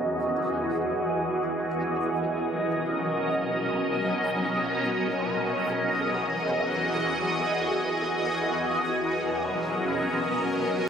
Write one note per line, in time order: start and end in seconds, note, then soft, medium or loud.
0.00 1.75 E2 medium
0.00 1.75 E3 medium
0.00 1.75 F#4 medium
0.00 1.75 G#4 medium
0.00 1.75 D#5 medium
1.79 5.09 B2 medium
1.79 5.09 F#3 medium
1.79 5.09 C#4 medium
1.79 5.09 A#4 medium
1.79 5.09 D#5 medium
5.12 8.42 E2 medium
5.12 8.42 E3 medium
5.12 8.42 F#4 medium
5.12 8.42 G#4 medium
5.12 8.42 D#5 medium
8.45 10.88 B2 medium
8.45 10.88 F#3 medium
8.45 10.88 C#4 medium
8.45 10.88 A#4 medium
8.45 10.88 D#5 medium